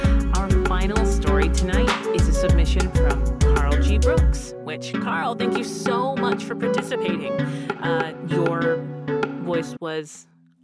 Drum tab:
HH |--x---x---x---x-|--x---x---x-----|----------------|----------------|
SH |xxxxxxxxxxxxxxxx|xxxxxxxxxxxx----|----------------|----------------|
CP |------------x---|----------------|----------------|----------------|
SD |----r-r--r--r---|--r-r--r--------|----r-r--r--r---|--r-r--r----r---|
BD |o--o----------o-|o--o--o----o----|----------------|----------------|